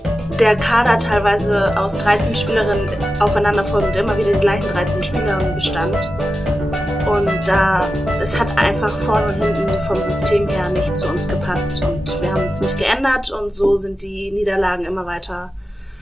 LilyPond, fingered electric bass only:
\new Staff \with { instrumentName = "Fingered electric bass" } { \clef bass \time 4/4 \key g \lydian \tempo 4 = 112 a,,8 fis,,4 e,8 r8 b,,8 a,,8 g,,8 | g,,8. g,,8. d,4~ d,16 g,,8. g,,8 | g,,8. g,,8. d,4~ d,16 g,,8. g,,8 | d,8. d,8. a,,4~ a,,16 d,8. d,8 |
d,8. d,8. a,,4~ a,,16 d,8. d,8 | g,,8. g,,8. d,4~ d,16 g,,8. g,,8 | }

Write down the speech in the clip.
der Kader teilweise aus 13 Spielerinnen aufeinanderfolgend immer wieder die gleichen 13 Spielerinnen bestand. Und da, es hat einfach vorne und hinten vom System her nicht zu uns gepasst. Und wir haben es nicht geändert und so sind die Niederlagen immer weiter